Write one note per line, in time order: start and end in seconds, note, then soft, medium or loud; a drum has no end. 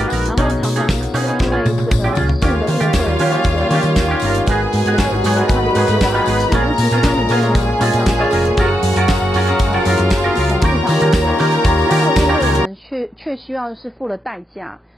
0.00 0.39 G#3 medium
0.00 0.10 B3 medium
0.00 0.37 D#4 medium
0.00 0.11 F#4 medium
0.00 0.39 F#4 medium
0.00 0.13 G#4 medium
0.00 0.39 A#4 medium
0.00 0.39 B4 loud
0.10 0.29 A#1 medium
0.10 0.26 B3 medium
0.10 0.25 F#4 medium
0.10 0.25 A#4 medium
0.10 open hi-hat medium
0.10 tambourine medium
0.25 muted clean electric guitar stroke soft
0.25 closed hi-hat soft
0.37 0.54 B1 loud
0.37 0.59 B2 medium
0.37 0.59 B3 medium
0.37 0.56 C#4 medium
0.37 0.59 D#4 medium
0.37 0.52 D#4 medium
0.37 0.59 G#4 medium
0.37 0.51 G#4 medium
0.37 0.60 C#5 medium
0.37 kick loud
0.37 closed hi-hat medium
0.37 tambourine soft
0.50 muted clean electric guitar stroke soft
0.50 closed hi-hat soft
0.63 0.80 B2 loud
0.63 0.76 F#4 medium
0.63 0.75 D#5 medium
0.63 muted clean electric guitar stroke soft
0.63 open hi-hat medium
0.63 tambourine medium
0.76 0.87 C#4 medium
0.76 0.87 D#4 medium
0.76 0.89 F4 medium
0.76 0.88 G#4 medium
0.76 0.88 C#5 medium
0.76 closed hi-hat soft
0.76 tambourine soft
0.89 1.06 B1 medium
0.89 1.02 G#4 medium
0.89 1.02 F5 medium
0.89 kick loud
0.89 snare loud
0.89 tambourine medium
1.01 1.15 A#4 medium
1.01 1.15 F#5 medium
1.01 muted clean electric guitar stroke soft
1.01 closed hi-hat soft
1.14 1.31 B2 medium
1.14 1.28 C#4 medium
1.14 1.27 D#4 medium
1.14 1.26 G#4 medium
1.14 1.28 B4 medium
1.14 1.28 G#5 medium
1.14 open hi-hat medium
1.14 tambourine medium
1.27 1.39 C#4 medium
1.27 1.41 D#4 medium
1.27 1.40 G#4 medium
1.27 1.52 D#5 soft
1.27 1.52 B5 medium
1.27 closed hi-hat soft
1.39 1.57 A#1 loud
1.39 2.28 A#2 medium
1.39 2.28 A#3 medium
1.39 2.28 F4 medium
1.39 2.28 G#4 medium
1.39 1.47 C5 medium
1.39 muted clean electric guitar stroke soft
1.39 kick loud
1.39 snare medium
1.39 tambourine medium
1.48 2.32 C#5 loud
1.52 1.65 C#4 medium
1.52 1.65 F4 medium
1.52 1.66 G#4 medium
1.65 1.82 A#2 loud
1.65 muted clean electric guitar stroke soft
1.65 high tom medium
1.65 tambourine medium
1.78 muted clean electric guitar stroke soft
1.78 high tom medium
1.78 tambourine soft
1.90 2.08 A#1 medium
1.90 muted clean electric guitar stroke soft
1.90 kick loud
1.90 mid tom medium
1.90 tambourine medium
2.04 2.15 C#4 medium
2.04 2.16 F4 medium
2.04 2.17 G#4 medium
2.15 2.33 C#2 medium
2.15 2.31 C#4 medium
2.15 2.28 F4 medium
2.15 2.27 G#4 medium
2.15 floor tom loud
2.15 tambourine medium
2.29 muted clean electric guitar stroke soft
2.29 floor tom medium
2.42 2.59 D#2 loud
2.42 2.86 D#3 medium
2.42 4.46 D#3 medium
2.42 4.45 G3 medium
2.42 2.86 A#3 medium
2.42 4.46 A#3 medium
2.42 2.60 C#4 medium
2.42 4.45 C#4 medium
2.42 4.45 F4 medium
2.42 2.86 F4 medium
2.42 2.55 F4 medium
2.42 4.44 F4 medium
2.42 2.87 G4 medium
2.42 2.54 G4 medium
2.42 2.87 C#5 medium
2.42 4.44 F5 medium
2.42 kick loud
2.42 closed hi-hat medium
2.42 tambourine medium
2.55 muted clean electric guitar stroke soft
2.67 2.76 D#3 loud
2.67 muted clean electric guitar stroke soft
2.67 open hi-hat medium
2.67 tambourine medium
2.80 2.89 D#3 medium
2.80 2.92 C#4 medium
2.80 2.93 F4 medium
2.80 2.93 G4 medium
2.80 closed hi-hat soft
2.80 tambourine soft
2.93 3.02 D#2 medium
2.93 3.27 D#3 medium
2.93 3.27 A#3 medium
2.93 3.27 F4 medium
2.93 3.27 G4 medium
2.93 3.27 C#5 medium
2.93 muted clean electric guitar stroke soft
2.93 kick loud
2.93 snare loud
2.93 closed hi-hat medium
2.93 tambourine medium
3.06 3.15 D#2 medium
3.06 muted clean electric guitar stroke medium
3.19 3.36 D#3 medium
3.19 3.34 C#4 medium
3.19 3.33 F4 loud
3.19 3.33 G4 medium
3.19 open hi-hat medium
3.19 tambourine soft
3.31 3.65 D#3 medium
3.31 3.65 A#3 medium
3.31 3.65 F4 medium
3.31 3.46 F4 medium
3.31 3.65 G4 medium
3.31 3.47 G4 medium
3.31 3.65 C#5 loud
3.31 closed hi-hat soft
3.31 tambourine soft
3.35 3.46 C#4 soft
3.44 3.62 D#2 medium
3.44 kick loud
3.44 closed hi-hat medium
3.44 tambourine medium
3.58 muted clean electric guitar stroke soft
3.58 tambourine soft
3.69 4.03 D#3 medium
3.69 3.79 D#3 medium
3.69 4.03 A#3 medium
3.69 3.90 C#4 medium
3.69 4.03 F4 medium
3.69 4.03 G4 medium
3.69 4.04 C#5 medium
3.69 open hi-hat medium
3.69 tambourine soft
3.74 3.86 F4 medium
3.74 3.84 G4 medium
3.83 3.98 D#3 loud
3.83 muted clean electric guitar stroke soft
3.83 closed hi-hat soft
3.83 tambourine soft
3.96 4.13 D#2 medium
3.96 muted clean electric guitar stroke soft
3.96 kick loud
3.96 snare loud
3.96 closed hi-hat medium
3.96 tambourine medium
4.07 4.41 D#3 medium
4.07 4.41 A#3 medium
4.07 4.42 F4 medium
4.07 4.42 G4 medium
4.07 4.26 G4 medium
4.07 4.42 C#5 medium
4.12 4.23 C#4 medium
4.12 4.24 F4 medium
4.20 4.39 G1 medium
4.20 open hi-hat medium
4.20 tambourine medium
4.24 4.37 C#4 medium
4.24 4.37 F4 medium
4.24 4.37 A#4 medium
4.35 muted clean electric guitar stroke soft
4.35 closed hi-hat soft
4.46 4.64 G#1 loud
4.46 6.50 D#3 medium
4.46 6.51 F#3 medium
4.46 4.91 G#3 medium
4.46 8.54 G#3 medium
4.46 6.51 B3 medium
4.46 4.67 B3 medium
4.46 4.91 D#4 medium
4.46 4.91 F#4 medium
4.46 6.50 F#4 medium
4.46 5.48 G#4 medium
4.46 4.91 A#4 medium
4.46 4.92 B4 medium
4.46 5.48 G#5 medium
4.46 kick loud
4.46 closed hi-hat medium
4.46 tambourine medium
4.51 4.63 F#4 medium
4.51 4.61 G#4 loud
4.62 muted clean electric guitar stroke soft
4.73 4.82 G#2 loud
4.73 muted clean electric guitar stroke soft
4.73 open hi-hat medium
4.73 tambourine medium
4.86 4.94 G#2 medium
4.86 4.99 B3 soft
4.86 5.00 F#4 medium
4.86 5.01 G#4 medium
4.86 closed hi-hat soft
4.98 5.07 G#1 loud
4.98 5.31 G#3 medium
4.98 5.31 D#4 medium
4.98 5.32 F#4 medium
4.98 5.32 A#4 medium
4.98 5.32 C#5 medium
4.98 muted clean electric guitar stroke soft
4.98 kick loud
4.98 snare loud
4.98 closed hi-hat soft
4.98 tambourine medium
5.11 5.20 G#1 medium
5.11 muted clean electric guitar stroke medium
5.24 5.41 G#2 medium
5.24 5.39 B3 medium
5.24 5.38 F#4 medium
5.24 5.38 G#4 medium
5.24 open hi-hat medium
5.24 tambourine medium
5.36 5.69 G#3 medium
5.36 5.69 D#4 medium
5.36 5.70 F#4 medium
5.36 5.50 F#4 medium
5.36 5.51 G#4 medium
5.36 5.70 A#4 medium
5.36 5.70 B4 medium
5.36 closed hi-hat soft
5.36 tambourine soft
5.40 5.49 B3 soft
5.49 5.66 G#1 loud
5.49 6.51 B4 medium
5.49 6.51 B5 medium
5.49 muted clean electric guitar stroke soft
5.49 kick loud
5.49 closed hi-hat medium
5.49 tambourine medium
5.63 muted clean electric guitar stroke soft
5.74 5.84 G#2 medium
5.74 6.08 G#3 medium
5.74 5.94 B3 medium
5.74 6.08 D#4 medium
5.74 6.08 F#4 medium
5.74 5.89 F#4 medium
5.74 6.09 G#4 medium
5.74 6.09 B4 loud
5.74 open hi-hat medium
5.74 tambourine medium
5.78 5.88 G#4 medium
5.88 5.97 G#2 medium
5.88 muted clean electric guitar stroke soft
5.88 closed hi-hat soft
5.88 tambourine soft
6.01 6.18 G#1 medium
6.01 muted clean electric guitar stroke soft
6.01 kick loud
6.01 snare loud
6.01 closed hi-hat medium
6.01 tambourine medium
6.13 6.46 G#3 medium
6.13 6.27 B3 medium
6.13 6.47 D#4 medium
6.13 6.47 F#4 medium
6.13 6.27 F#4 medium
6.13 6.28 G#4 medium
6.13 6.47 G#4 medium
6.13 6.47 B4 medium
6.26 6.44 G#1 medium
6.26 6.41 B3 medium
6.26 6.41 F#4 medium
6.26 6.40 G#4 medium
6.26 open hi-hat medium
6.26 tambourine medium
6.40 muted clean electric guitar stroke soft
6.40 closed hi-hat soft
6.51 6.69 A#1 loud
6.51 6.96 A#2 medium
6.51 10.46 C#3 medium
6.51 8.55 A#3 medium
6.51 6.96 A#3 medium
6.51 6.71 C#4 medium
6.51 6.96 F4 medium
6.51 6.67 F4 medium
6.51 10.46 G#4 medium
6.51 6.96 G#4 medium
6.51 7.53 A#4 medium
6.51 6.97 C#5 medium
6.51 7.53 A#5 medium
6.51 kick loud
6.51 closed hi-hat medium
6.51 tambourine medium
6.56 6.66 G#4 medium
6.67 muted clean electric guitar stroke soft
6.78 6.87 A#2 medium
6.78 muted clean electric guitar stroke soft
6.78 open hi-hat medium
6.78 tambourine medium
6.91 6.99 A#2 medium
6.91 7.05 C#4 medium
6.91 7.05 F4 medium
6.91 7.06 G#4 medium
6.91 closed hi-hat soft
6.91 tambourine soft
7.02 7.12 A#1 medium
7.02 7.36 A#2 medium
7.02 7.36 A#3 medium
7.02 7.37 F4 medium
7.02 7.37 G#4 medium
7.02 7.37 A#4 medium
7.02 muted clean electric guitar stroke soft
7.02 kick loud
7.02 snare loud
7.02 closed hi-hat medium
7.02 tambourine medium
7.17 7.25 A#1 loud
7.17 muted clean electric guitar stroke soft
7.29 7.57 A#2 medium
7.29 7.44 C#4 medium
7.29 7.43 F4 loud
7.29 7.42 G#4 loud
7.29 open hi-hat medium
7.29 tambourine medium
7.42 7.75 A#2 medium
7.42 7.75 A#3 medium
7.42 7.55 C#4 medium
7.42 7.75 F4 medium
7.42 7.55 F4 medium
7.42 7.56 G#4 medium
7.42 7.76 G#4 medium
7.42 7.76 C#5 medium
7.42 closed hi-hat soft
7.42 tambourine soft
7.55 7.72 A#1 loud
7.55 8.56 G#4 medium
7.55 8.56 G#5 medium
7.55 muted clean electric guitar stroke soft
7.55 kick loud
7.55 closed hi-hat medium
7.55 tambourine medium
7.69 muted clean electric guitar stroke soft
7.80 8.14 A#2 medium
7.80 7.89 A#2 medium
7.80 8.14 A#3 medium
7.80 7.99 C#4 medium
7.80 8.14 F4 medium
7.80 7.94 F4 medium
7.80 8.14 G#4 medium
7.80 7.92 G#4 medium
7.80 8.14 D#5 loud
7.80 open hi-hat medium
7.80 tambourine medium
7.93 8.02 A#2 loud
7.93 muted clean electric guitar stroke soft
7.93 closed hi-hat soft
7.93 tambourine soft
8.06 8.23 A#1 medium
8.06 muted clean electric guitar stroke soft
8.06 kick loud
8.06 snare loud
8.06 closed hi-hat medium
8.06 tambourine medium
8.19 8.52 A#2 medium
8.19 8.52 A#3 medium
8.19 8.31 C#4 medium
8.19 8.52 F4 medium
8.19 8.32 F4 medium
8.19 8.34 G#4 medium
8.19 8.53 G#4 medium
8.19 8.53 C#5 loud
8.31 8.49 F1 medium
8.31 8.46 C#4 medium
8.31 8.45 F4 medium
8.31 8.44 A#4 medium
8.31 open hi-hat medium
8.31 tambourine soft
8.45 muted clean electric guitar stroke soft
8.45 closed hi-hat soft
8.57 8.74 F#1 loud
8.57 9.01 F#3 medium
8.57 10.46 F#3 medium
8.57 10.46 A#3 medium
8.57 9.02 C#4 medium
8.57 8.76 C#4 medium
8.57 8.71 F4 medium
8.57 9.02 F#4 medium
8.57 9.84 F#4 medium
8.57 9.02 G#4 medium
8.57 8.64 A4 medium
8.57 8.69 A#4 loud
8.57 9.84 F#5 medium
8.57 kick loud
8.57 closed hi-hat medium
8.57 tambourine soft
8.65 9.05 A#4 loud
8.70 muted clean electric guitar stroke medium
8.83 8.91 F#2 loud
8.83 muted clean electric guitar stroke soft
8.83 open hi-hat medium
8.83 tambourine medium
8.96 9.04 F#2 medium
8.96 9.09 C#4 medium
8.96 9.10 F4 medium
8.96 9.11 A#4 medium
8.96 closed hi-hat soft
8.96 tambourine soft
9.08 9.17 F#1 loud
9.08 9.42 F#3 medium
9.08 9.42 C#4 medium
9.08 9.42 F#4 medium
9.08 9.42 G#4 medium
9.08 9.42 A#4 medium
9.08 muted clean electric guitar stroke soft
9.08 kick loud
9.08 snare loud
9.08 closed hi-hat medium
9.08 tambourine medium
9.21 9.30 F#1 loud
9.21 muted clean electric guitar stroke medium
9.34 9.51 F#2 loud
9.34 9.49 C#4 medium
9.34 9.48 F4 medium
9.34 9.47 A#4 medium
9.34 open hi-hat medium
9.34 tambourine medium
9.47 9.80 F#3 medium
9.47 9.81 C#4 medium
9.47 9.60 C#4 medium
9.47 9.61 F4 medium
9.47 9.81 F#4 medium
9.47 9.81 G#4 medium
9.47 9.61 A#4 medium
9.47 9.81 A#4 medium
9.47 closed hi-hat soft
9.47 tambourine soft
9.59 9.77 F#1 loud
9.59 muted clean electric guitar stroke soft
9.59 kick loud
9.59 closed hi-hat medium
9.59 tambourine medium
9.73 9.85 C#4 medium
9.73 9.86 F4 medium
9.73 9.87 A#4 medium
9.73 tambourine soft
9.85 9.94 F#2 loud
9.85 10.19 F#3 medium
9.85 10.19 C#4 medium
9.85 10.00 C#4 medium
9.85 10.61 F4 medium
9.85 10.19 F4 medium
9.85 10.00 F4 medium
9.85 10.19 G#4 medium
9.85 10.20 A#4 medium
9.85 9.99 A#4 medium
9.85 10.61 F5 medium
9.85 open hi-hat medium
9.85 tambourine medium
9.98 10.07 F#2 loud
9.98 muted clean electric guitar stroke medium
9.98 closed hi-hat soft
10.10 10.28 F#1 medium
10.10 muted clean electric guitar stroke soft
10.10 kick loud
10.10 snare loud
10.10 closed hi-hat medium
10.10 tambourine medium
10.24 10.57 F#3 medium
10.24 10.57 C#4 medium
10.24 10.37 C#4 medium
10.24 10.58 F4 medium
10.24 10.37 F4 medium
10.24 10.58 G#4 medium
10.24 10.38 A#4 medium
10.24 10.58 A#4 medium
10.35 10.54 C#2 medium
10.35 10.52 C#4 medium
10.35 10.51 F4 medium
10.35 open hi-hat medium
10.35 tambourine medium
10.39 10.50 A#4 medium
10.49 muted clean electric guitar stroke soft
10.49 closed hi-hat medium
10.61 10.79 D#2 loud
10.61 10.85 D#3 medium
10.61 12.65 D#3 medium
10.61 12.65 G3 medium
10.61 10.85 A#3 medium
10.61 12.65 A#3 medium
10.61 12.65 C#4 medium
10.61 10.81 C#4 medium
10.61 10.85 F4 medium
10.61 12.65 G4 medium
10.61 10.85 G4 medium
10.61 10.77 G4 medium
10.61 12.65 A#4 loud
10.61 10.76 A#4 medium
10.61 10.85 C#5 loud
10.61 12.65 A#5 loud
10.61 kick loud
10.61 closed hi-hat medium
10.61 tambourine soft
10.77 muted clean electric guitar stroke soft
10.87 11.21 D#3 medium
10.87 10.97 D#3 loud
10.87 11.22 A#3 medium
10.87 11.22 F4 medium
10.87 11.22 G4 medium
10.87 11.22 C#5 medium
10.87 muted clean electric guitar stroke soft
10.87 open hi-hat medium
10.87 tambourine medium
11.00 11.10 D#3 medium
11.00 11.14 C#4 soft
11.00 11.15 G4 soft
11.00 11.15 A#4 medium
11.00 closed hi-hat soft
11.13 11.31 D#2 medium
11.13 kick loud
11.13 snare loud
11.13 closed hi-hat medium
11.13 tambourine medium
11.26 11.59 D#3 medium
11.26 11.60 A#3 medium
11.26 11.60 F4 medium
11.26 11.60 G4 medium
11.26 11.60 C#5 medium
11.26 muted clean electric guitar stroke soft
11.38 11.57 D#3 loud
11.38 11.53 C#4 medium
11.38 11.52 G4 medium
11.38 11.51 A#4 loud
11.38 open hi-hat medium
11.38 tambourine medium
11.51 11.64 C#4 soft
11.51 11.65 G4 medium
11.51 11.65 A#4 medium
11.51 closed hi-hat soft
11.51 tambourine soft
11.64 11.82 D#2 loud
11.64 11.87 D#3 medium
11.64 11.87 A#3 medium
11.64 11.87 F4 medium
11.64 11.87 G4 medium
11.64 11.87 C#5 loud
11.64 muted clean electric guitar stroke soft
11.64 kick loud
11.64 closed hi-hat medium
11.64 tambourine medium
11.78 muted clean electric guitar stroke soft
11.78 tambourine soft
11.89 12.23 D#3 medium
11.89 12.08 D#3 loud
11.89 12.23 A#3 medium
11.89 12.09 C#4 medium
11.89 12.23 F4 medium
11.89 12.23 G4 medium
11.89 12.03 G4 medium
11.89 12.02 A#4 medium
11.89 12.24 C#5 loud
11.89 open hi-hat medium
11.89 tambourine medium
12.03 muted clean electric guitar stroke medium
12.03 closed hi-hat soft
12.16 12.33 D#2 medium
12.16 muted clean electric guitar stroke medium
12.16 kick loud
12.16 snare loud
12.16 closed hi-hat medium
12.16 tambourine medium
12.28 12.61 D#3 medium
12.28 12.62 A#3 medium
12.28 12.40 C#4 medium
12.28 12.62 F4 medium
12.28 12.62 G4 medium
12.28 12.41 G4 medium
12.28 12.43 A#4 medium
12.28 12.62 C#5 loud
12.40 12.58 C#2 loud
12.40 12.56 C#4 medium
12.40 12.55 G4 medium
12.40 12.55 C#5 medium
12.40 open hi-hat medium
12.40 tambourine medium
12.55 muted clean electric guitar stroke medium
12.55 closed hi-hat medium